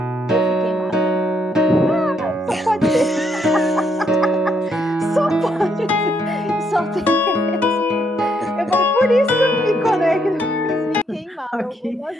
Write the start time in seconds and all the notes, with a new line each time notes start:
Already playing: B2
0.29 F#3 D#4
0.92 F#3 D#4
1.55 F#3 D#4
2.18 F#2
2.81 F#3 D#4
3.43 F#3 D#4
4.07 F#3 D#4
4.71 E3
5.01 G#3
5.31 E4
5.60 G#3
5.89 G#4
6.19 G#3
6.49 G#4
6.78 G#3
7.06 E4 C#5
7.35 G#3
7.62 E4 B4
7.90 G#3
8.19 G#4
8.46 G#3
8.73 G#4 C#5
9.01 G#3
9.28 D#3 B4
9.57 B3
9.85 F#4
10.13 D#4
10.40 B3 A4
10.69 D#4
10.95 B3 G#4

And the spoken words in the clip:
eu fui queimada. Ah, só pode ser. só pode ser. Só tem essa. Eu falei, por isso que eu não me conecto, eles me queimaram aqui,